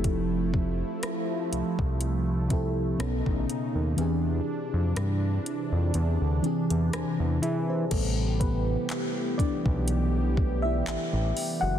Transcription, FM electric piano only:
0.00 1.12 F3 medium
0.00 1.13 C4 medium
0.00 1.14 E4 medium
0.00 1.14 G4 medium
0.00 1.15 A4 loud
2.49 2.99 F3 medium
2.49 2.99 C4 medium
2.49 3.00 E4 medium
2.49 3.00 G4 medium
2.53 3.01 A4 medium
2.98 3.79 B2 medium
2.98 3.80 B3 medium
2.98 3.80 C#4 medium
2.98 3.81 D#4 medium
3.02 3.81 A4 medium
3.96 5.47 E3 medium
3.96 5.47 C4 medium
3.96 5.48 D4 medium
3.96 5.48 G4 medium
4.01 5.49 G#4 medium
6.42 7.56 E3 medium
6.42 7.57 C4 medium
6.42 7.57 D4 medium
6.42 6.94 G4 medium
6.46 6.94 G#4 medium
6.94 7.41 C5 medium
6.94 7.40 G#5 medium
7.43 7.68 G#4 medium
7.43 7.68 E5 medium
7.69 8.16 E4 medium
7.69 8.16 C5 medium
7.91 9.35 C3 medium
7.91 9.35 G3 medium
7.91 8.38 A3 medium
7.91 8.41 B3 medium
7.91 8.42 A4 medium
8.40 9.36 B3 medium
8.40 9.42 B4 medium
9.38 10.61 D4 medium
9.38 10.67 D5 loud
10.62 11.59 E4 medium
10.62 11.64 E5 loud
11.61 11.78 F#4 medium
11.61 11.78 F#5 loud

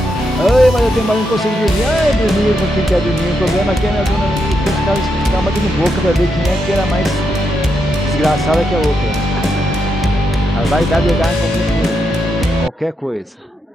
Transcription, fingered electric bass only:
0.18 0.38 B0 medium
0.49 0.69 B0 loud
0.78 0.99 B0 loud
1.68 1.94 D1 loud
1.98 2.24 D1 medium
2.29 2.55 D1 loud
2.56 2.83 D1 medium
2.87 3.13 A1 loud
3.17 3.43 D1 medium
3.47 3.73 B0 loud
3.77 4.03 D1 loud
4.06 4.33 D1 loud
4.38 4.64 D1 medium
4.66 4.92 D1 loud
4.96 5.23 D1 medium
5.26 5.79 D1 loud
5.85 6.11 D1 medium
6.15 6.45 A1 medium
6.45 6.72 G1 loud
6.74 7.01 G1 medium
7.04 7.31 G1 loud
7.32 7.60 G1 medium
7.64 7.91 D2 loud
7.93 8.20 G1 medium
8.22 8.50 E1 medium
8.54 8.81 G1 loud
8.84 9.11 G1 loud
9.14 9.41 G1 medium
9.44 9.70 G1 loud
9.73 10.00 G1 medium
10.04 10.57 G1 loud
10.62 10.89 G1 medium
10.92 11.19 G1 loud
11.24 11.50 A1 loud
11.53 11.79 A1 medium
11.82 12.09 A1 loud
12.13 12.39 A1 medium
12.43 12.68 E2 loud

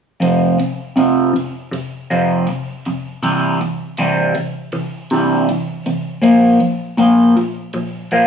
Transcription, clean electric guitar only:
0.20 0.56 F2 medium
0.20 0.57 C3 medium
0.20 0.57 F3 medium
0.59 0.93 F2 medium
0.59 0.93 C3 medium
0.96 1.32 F2 medium
0.96 1.32 C3 medium
0.96 1.32 F3 medium
1.33 1.68 F2 medium
1.33 1.68 C3 medium
1.71 2.06 F2 medium
1.71 2.06 C3 medium
2.10 2.46 F2 medium
2.10 2.45 C3 medium
2.10 2.46 F3 medium
2.48 2.82 F2 medium
2.48 2.82 C3 medium
2.86 3.20 F2 medium
2.86 3.20 C3 medium
3.23 3.58 C3 medium
3.23 3.58 E3 medium
3.23 3.59 G3 medium
3.61 3.95 C3 medium
3.61 3.95 E3 medium
3.98 4.34 C3 medium
3.98 4.34 E3 medium
3.98 4.34 G3 medium
4.35 4.69 C3 medium
4.35 4.70 E3 medium
4.73 5.07 C3 medium
4.73 5.07 E3 medium
5.11 5.47 C3 medium
5.11 5.47 E3 medium
5.11 5.48 G3 medium
5.50 5.83 C3 medium
5.50 5.83 E3 medium
5.86 6.20 C3 medium
5.86 6.20 E3 medium
6.21 6.58 A#2 medium
6.21 6.59 F3 medium
6.21 6.59 A#3 medium
6.59 6.95 A#2 medium
6.59 6.95 F3 medium
6.97 7.34 A#2 medium
6.97 7.35 F3 medium
6.97 7.35 A#3 medium
7.36 7.71 A#2 medium
7.36 7.71 F3 medium
7.74 8.08 A#2 medium
7.74 8.08 F3 medium
8.12 8.26 A#2 medium
8.12 8.26 F3 medium
8.12 8.26 A#3 medium

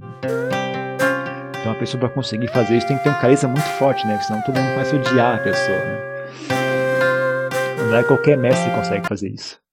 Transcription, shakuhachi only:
0.28 0.49 A#4 medium
0.49 0.98 C5 medium
0.99 1.35 C5 medium
1.35 2.56 C#5 medium
2.55 3.57 F5 loud
3.58 3.85 F5 loud
3.84 4.35 G5 medium
4.34 4.61 F5 medium
4.60 5.12 C5 loud
5.10 6.28 C#5 loud
6.53 7.48 C5 loud
7.53 7.76 C5 medium
7.77 8.29 A#4 medium
8.27 8.53 C5 medium
8.52 9.03 F5 loud
9.04 9.08 F5 loud

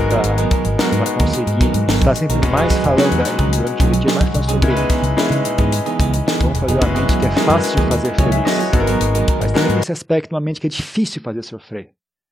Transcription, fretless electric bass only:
0.00 0.17 G#1 medium
0.24 0.44 G#1 medium
0.65 0.75 G#1 medium
0.92 1.02 G#2 medium
1.20 1.30 D#2 medium
1.47 1.57 G#2 medium
1.74 1.84 G#2 medium
1.88 1.98 G#1 medium
2.01 2.12 A#1 medium
2.29 2.39 B1 medium
2.84 2.94 E1 medium
3.12 3.22 E2 medium
3.39 3.59 C#2 medium
3.80 4.01 B1 medium
4.35 4.62 C2 medium
4.62 4.83 C#2 medium
5.02 5.13 C#2 medium
5.30 5.41 C#3 medium
5.59 5.79 G#2 medium
6.00 6.20 C#2 medium
6.40 6.51 D#2 medium
6.54 6.64 E1 medium
6.67 6.78 F1 medium
6.82 7.02 F#1 medium
7.22 7.33 F#1 medium
7.49 7.60 F#2 loud
7.78 7.98 D#2 medium
8.18 8.39 C#2 medium
8.73 8.94 G#1 medium
9.00 9.21 G#1 medium
9.41 9.52 G#1 medium
9.55 muted fretless electric bass stroke soft
9.69 9.80 G#2 medium

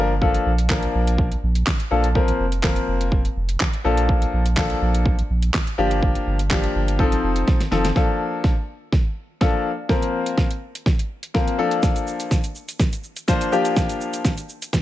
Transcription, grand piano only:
0.00 0.12 F3 medium
0.00 0.12 A#3 medium
0.00 0.12 D4 medium
0.00 0.12 A#4 medium
0.21 0.50 F3 medium
0.21 0.50 A#3 medium
0.21 0.50 D4 medium
0.21 0.50 A4 medium
0.70 1.27 F3 medium
0.70 1.27 A#3 medium
0.70 1.27 D4 medium
0.70 1.27 A#4 medium
1.91 2.06 F3 medium
1.91 2.06 A#3 medium
1.91 2.06 D4 medium
1.91 2.06 A4 medium
2.15 2.43 F3 medium
2.15 2.44 A#3 medium
2.15 2.44 C4 medium
2.15 2.44 A#4 medium
2.63 3.20 F3 medium
2.63 3.20 A#3 medium
2.63 3.20 C4 medium
2.63 3.20 A#4 medium
3.84 4.43 F3 medium
3.84 4.43 A#3 medium
3.84 4.43 D4 medium
3.84 4.43 A4 loud
4.57 5.14 F3 medium
4.57 5.14 A#3 medium
4.57 5.14 D4 medium
4.57 5.14 A4 loud
5.78 6.37 F3 medium
5.78 6.37 A#3 medium
5.78 6.37 D4 medium
5.78 6.37 G4 loud
6.51 6.97 F3 medium
6.51 6.99 A#3 medium
6.51 6.99 D4 medium
6.51 6.99 G4 medium
6.99 7.58 F3 medium
6.99 7.58 C4 medium
6.99 7.58 D#4 medium
6.99 7.58 A4 loud
7.71 7.86 F3 medium
7.71 7.86 C4 medium
7.71 7.86 D#4 medium
7.71 7.86 A4 medium
7.96 8.52 F3 medium
7.96 8.52 A#3 medium
7.96 8.52 D4 medium
7.96 8.53 A4 medium
9.41 9.69 F3 medium
9.41 9.69 A#3 medium
9.41 9.69 D4 medium
9.41 9.69 A4 medium
9.89 10.46 F3 medium
9.89 10.46 A#3 medium
9.89 10.46 C4 medium
9.89 10.46 A#4 medium
11.34 11.57 F3 medium
11.34 11.57 A#3 medium
11.34 11.59 C4 medium
11.34 11.59 A#4 medium
11.58 12.36 F3 medium
11.58 12.36 A#3 medium
11.58 12.36 D4 medium
11.58 12.37 A4 loud
13.28 13.51 F3 medium
13.28 13.51 A#3 medium
13.28 13.51 D4 medium
13.28 13.52 C5 loud
13.52 14.30 F3 medium
13.52 14.30 A#3 medium
13.52 14.30 D4 medium
13.52 14.30 G4 loud

